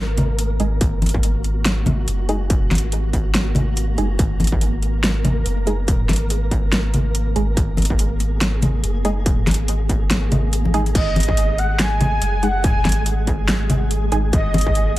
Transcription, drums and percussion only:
0.17 closed hi-hat medium
0.17 low conga medium
0.39 closed hi-hat medium
0.60 closed hi-hat medium
0.81 kick loud
0.81 closed hi-hat medium
1.02 closed hi-hat soft
1.02 high conga medium
1.06 closed hi-hat medium
1.09 closed hi-hat medium
1.14 kick medium
1.23 closed hi-hat medium
1.44 closed hi-hat medium
1.65 snare loud
1.65 closed hi-hat medium
1.86 closed hi-hat soft
1.86 high conga medium
1.86 low conga medium
2.08 closed hi-hat medium
2.29 closed hi-hat medium
2.50 kick loud
2.50 closed hi-hat medium
2.71 snare medium
2.71 closed hi-hat soft
2.71 high conga medium
2.75 closed hi-hat medium
2.78 closed hi-hat medium
2.92 closed hi-hat medium
3.13 kick medium
3.13 closed hi-hat soft
3.35 snare loud
3.35 closed hi-hat medium
3.55 closed hi-hat soft
3.55 low conga medium
3.77 closed hi-hat medium
3.98 closed hi-hat soft
4.19 kick loud
4.19 closed hi-hat medium
4.40 closed hi-hat soft
4.40 high conga medium
4.44 closed hi-hat medium
4.47 closed hi-hat medium
4.52 kick medium
4.61 closed hi-hat medium
4.82 closed hi-hat soft
5.04 snare loud
5.04 closed hi-hat medium
5.24 closed hi-hat medium
5.24 high conga medium
5.24 low conga medium
5.46 closed hi-hat medium
5.67 closed hi-hat medium
5.88 kick loud
5.88 closed hi-hat medium
6.09 snare medium
6.09 closed hi-hat soft
6.09 high conga medium
6.13 closed hi-hat medium
6.16 closed hi-hat medium
6.30 closed hi-hat medium
6.51 kick medium
6.51 closed hi-hat medium
6.72 snare loud
6.72 closed hi-hat medium
6.94 closed hi-hat medium
6.94 low conga medium
7.15 closed hi-hat medium
7.36 closed hi-hat medium
7.57 kick loud
7.57 closed hi-hat medium
7.77 closed hi-hat soft
7.77 high conga medium
7.82 closed hi-hat medium
7.85 closed hi-hat medium
7.90 kick medium
7.99 closed hi-hat medium
8.20 closed hi-hat medium
8.41 snare loud
8.41 closed hi-hat medium
8.62 closed hi-hat medium
8.62 high conga medium
8.62 low conga medium
8.84 closed hi-hat medium
9.05 closed hi-hat medium
9.26 kick loud
9.26 closed hi-hat medium
9.47 snare medium
9.47 closed hi-hat medium
9.47 high conga medium
9.51 closed hi-hat medium
9.54 closed hi-hat medium
9.68 closed hi-hat medium
9.89 kick medium
9.89 closed hi-hat medium
10.10 snare loud
10.10 closed hi-hat medium
10.10 high conga medium
10.32 closed hi-hat medium
10.32 low conga medium
10.53 closed hi-hat medium
10.65 high conga medium
10.74 closed hi-hat medium
10.86 closed hi-hat soft
10.95 kick loud
10.95 closed hi-hat medium
10.95 crash medium
11.16 closed hi-hat medium
11.16 high conga medium
11.20 closed hi-hat medium
11.23 closed hi-hat medium
11.28 kick medium
11.37 closed hi-hat medium
11.58 closed hi-hat medium
11.79 snare loud
11.79 clap medium
11.79 closed hi-hat medium
12.01 closed hi-hat medium
12.01 high conga medium
12.01 low conga medium
12.22 closed hi-hat medium
12.43 closed hi-hat medium
12.64 kick loud
12.64 closed hi-hat medium
12.85 snare medium
12.85 closed hi-hat soft
12.85 high conga medium
12.89 closed hi-hat medium
12.92 closed hi-hat medium
13.06 closed hi-hat medium
13.27 kick medium
13.27 closed hi-hat medium
13.48 snare loud
13.48 clap medium
13.48 closed hi-hat medium
13.70 closed hi-hat medium
13.70 low conga medium
13.91 closed hi-hat medium
14.12 closed hi-hat medium
14.33 kick loud
14.33 closed hi-hat medium
14.54 closed hi-hat soft
14.54 high conga loud
14.58 closed hi-hat medium
14.61 closed hi-hat medium
14.66 kick medium
14.75 closed hi-hat medium

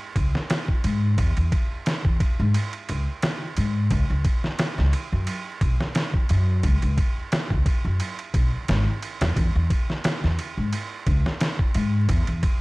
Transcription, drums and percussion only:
0.16 kick medium
0.16 ride medium
0.35 snare soft
0.50 snare loud
0.50 ride medium
0.68 kick medium
0.84 ride medium
1.18 kick medium
1.18 ride medium
1.37 ride soft
1.52 kick medium
1.52 ride medium
1.86 snare loud
1.86 ride medium
2.05 kick medium
2.20 kick medium
2.20 ride medium
2.54 ride medium
2.73 ride soft
2.89 ride medium
3.22 snare loud
3.22 ride medium
3.56 ride medium
3.90 kick loud
3.90 ride medium
4.25 kick medium
4.25 ride medium
4.44 snare soft
4.59 snare loud
4.59 ride medium
4.78 snare soft
4.93 ride medium
5.27 ride medium
5.61 kick medium
5.61 ride medium
5.80 snare soft
5.95 snare loud
5.95 ride medium
6.14 kick medium
6.29 ride medium
6.63 kick loud
6.63 ride medium
6.82 ride soft
6.98 kick medium
6.98 ride medium
7.32 snare loud
7.32 ride medium
7.50 kick medium
7.66 kick medium
7.66 ride medium
8.00 ride medium
8.19 ride soft
8.34 kick medium
8.34 ride medium
8.68 snare loud
8.68 ride medium
9.02 ride medium
9.21 snare loud
9.21 ride medium
9.36 kick loud
9.36 ride medium
9.70 kick medium
9.70 ride medium
9.90 snare soft
10.04 snare loud
10.04 ride medium
10.24 snare soft
10.39 ride medium
10.73 ride medium
11.06 kick medium
11.06 ride medium
11.26 snare soft
11.41 snare loud
11.41 ride medium
11.59 kick medium
11.75 ride medium
12.09 kick loud
12.09 ride medium
12.27 ride soft
12.43 kick medium
12.43 ride medium

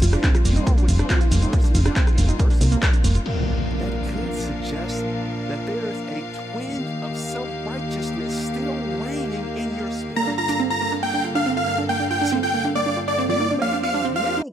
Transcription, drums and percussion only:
0.02 open hi-hat loud
0.02 shaker medium
0.13 cross-stick medium
0.13 closed hi-hat soft
0.13 shaker soft
0.24 kick loud
0.24 clap loud
0.24 closed hi-hat medium
0.24 shaker soft
0.35 cross-stick medium
0.35 closed hi-hat soft
0.35 shaker soft
0.45 open hi-hat loud
0.45 shaker medium
0.56 closed hi-hat soft
0.56 shaker soft
0.67 kick loud
0.67 closed hi-hat medium
0.67 shaker soft
0.78 closed hi-hat soft
0.78 shaker soft
0.89 open hi-hat loud
0.89 shaker medium
0.99 cross-stick medium
0.99 closed hi-hat soft
0.99 shaker soft
1.10 kick loud
1.10 clap loud
1.10 closed hi-hat medium
1.10 shaker soft
1.21 closed hi-hat soft
1.21 shaker soft
1.32 open hi-hat loud
1.32 shaker medium
1.42 closed hi-hat soft
1.42 shaker soft
1.53 kick loud
1.53 closed hi-hat loud
1.53 shaker soft
1.64 closed hi-hat soft
1.64 shaker soft
1.75 open hi-hat loud
1.75 shaker medium
1.86 cross-stick medium
1.86 closed hi-hat soft
1.86 shaker soft
1.96 kick loud
1.96 clap loud
1.96 closed hi-hat medium
1.96 shaker soft
2.07 cross-stick medium
2.07 closed hi-hat soft
2.07 shaker soft
2.18 open hi-hat loud
2.18 shaker medium
2.29 closed hi-hat soft
2.29 shaker soft
2.39 kick loud
2.39 closed hi-hat medium
2.39 shaker soft
2.50 closed hi-hat soft
2.50 shaker soft
2.61 open hi-hat loud
2.61 shaker medium
2.72 closed hi-hat soft
2.72 shaker soft
2.83 kick loud
2.83 clap loud
2.83 closed hi-hat medium
2.83 shaker soft
2.93 closed hi-hat soft
2.93 shaker soft
3.04 open hi-hat loud
3.04 shaker medium
3.15 closed hi-hat soft
3.15 shaker soft
3.26 crash medium

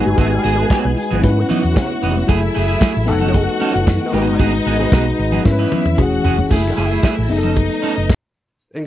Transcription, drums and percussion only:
0.05 closed hi-hat soft
0.05 high conga medium
0.17 kick loud
0.17 closed hi-hat medium
0.17 cowbell medium
0.17 muted conga medium
0.44 open hi-hat medium
0.58 closed hi-hat soft
0.70 kick loud
0.70 snare loud
0.70 closed hi-hat medium
0.70 cowbell medium
0.70 high conga medium
0.97 open hi-hat medium
1.11 closed hi-hat medium
1.11 low conga medium
1.23 kick loud
1.23 closed hi-hat medium
1.23 cowbell medium
1.23 muted conga medium
1.50 open hi-hat medium
1.50 muted conga medium
1.50 low conga loud
1.64 closed hi-hat soft
1.76 kick loud
1.76 snare loud
1.76 closed hi-hat medium
1.76 cowbell medium
1.76 high conga medium
2.02 open hi-hat medium
2.16 closed hi-hat soft
2.16 high conga medium
2.29 kick loud
2.29 closed hi-hat medium
2.29 cowbell medium
2.29 muted conga medium
2.54 open hi-hat medium
2.54 muted conga soft
2.69 closed hi-hat soft
2.81 kick loud
2.81 snare loud
2.81 closed hi-hat medium
2.81 cowbell medium
2.81 high conga medium
3.08 open hi-hat medium
3.22 closed hi-hat soft
3.22 low conga medium
3.34 kick medium
3.34 closed hi-hat medium
3.34 cowbell medium
3.34 muted conga medium
3.61 open hi-hat medium
3.61 muted conga medium
3.75 closed hi-hat medium
3.87 kick loud
3.87 snare loud
3.87 closed hi-hat medium
3.87 cowbell medium
3.87 high conga medium
4.13 open hi-hat medium
4.27 closed hi-hat soft
4.27 high conga medium
4.39 kick loud
4.39 closed hi-hat medium
4.39 cowbell medium
4.39 muted conga medium
4.65 open hi-hat medium
4.65 muted conga soft
4.80 closed hi-hat soft
4.92 kick loud
4.92 snare loud
4.92 closed hi-hat medium
4.92 cowbell medium
4.92 high conga medium
5.19 open hi-hat soft
5.33 closed hi-hat medium
5.33 low conga medium
5.45 kick loud
5.45 snare medium
5.45 cowbell medium
5.45 muted conga medium
5.72 high tom medium
5.72 muted conga medium
5.72 low conga medium
5.86 high tom medium
5.98 kick loud
5.98 mid tom medium
5.98 cowbell medium
5.98 high conga medium
6.25 floor tom loud
6.38 floor tom medium
6.38 high conga medium
6.51 kick loud
6.51 crash medium
6.51 cowbell medium
6.51 muted conga medium
6.77 open hi-hat medium
6.91 closed hi-hat soft
7.03 kick loud
7.03 snare medium
7.03 closed hi-hat medium
7.03 cowbell medium
7.03 high conga medium
7.30 open hi-hat medium
7.44 closed hi-hat soft
7.44 low conga medium
7.56 kick loud
7.56 closed hi-hat medium
7.56 cowbell medium
7.56 muted conga medium
7.83 open hi-hat medium
7.83 muted conga medium
7.97 closed hi-hat soft
8.09 kick loud
8.09 snare loud
8.09 closed hi-hat medium
8.09 cowbell medium
8.09 high conga medium

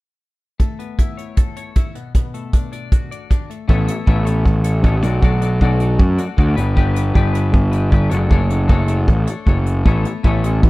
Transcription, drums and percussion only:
0.59 kick medium
0.59 closed hi-hat medium
0.79 closed hi-hat soft
0.99 kick medium
0.99 closed hi-hat medium
1.18 closed hi-hat medium
1.37 kick medium
1.37 closed hi-hat medium
1.56 closed hi-hat medium
1.75 kick medium
1.75 closed hi-hat medium
1.95 closed hi-hat soft
2.15 kick medium
2.15 closed hi-hat medium
2.34 closed hi-hat soft
2.53 kick medium
2.53 closed hi-hat medium
2.72 closed hi-hat soft
2.92 kick medium
2.92 closed hi-hat medium
3.12 closed hi-hat medium
3.31 kick medium
3.31 closed hi-hat medium
3.50 closed hi-hat soft
3.69 kick medium
3.88 closed hi-hat medium
4.07 kick medium
4.26 closed hi-hat medium
4.46 kick medium
4.64 closed hi-hat medium
4.84 kick medium
5.03 closed hi-hat medium
5.23 kick medium
5.42 closed hi-hat medium
5.61 kick medium
5.80 closed hi-hat medium
5.99 kick medium
6.18 closed hi-hat medium
6.38 kick medium
6.57 closed hi-hat medium
6.77 kick medium
6.96 closed hi-hat medium
7.15 kick medium
7.35 closed hi-hat medium
7.54 kick medium
7.72 closed hi-hat medium
7.92 kick medium
8.11 closed hi-hat medium
8.31 kick loud
8.50 closed hi-hat medium
8.69 kick medium
8.88 closed hi-hat medium
9.08 kick medium
9.27 closed hi-hat medium
9.47 kick medium
9.66 closed hi-hat medium
9.86 kick medium
10.05 closed hi-hat medium
10.24 kick medium
10.44 closed hi-hat medium
10.63 kick loud

